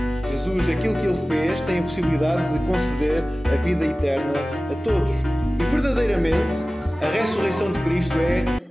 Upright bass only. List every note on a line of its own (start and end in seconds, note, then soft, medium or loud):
0.00 0.53 G1 medium
0.59 1.09 B1 loud
1.13 1.97 F1 medium
2.03 2.52 C2 loud
2.56 3.40 G1 medium
3.45 3.95 D2 loud
3.99 4.83 F2 medium
4.89 5.39 C2 medium
5.42 6.26 G1 medium
6.31 6.81 D2 loud
6.85 7.69 F2 medium
7.74 8.24 C2 medium
8.28 8.59 G1 medium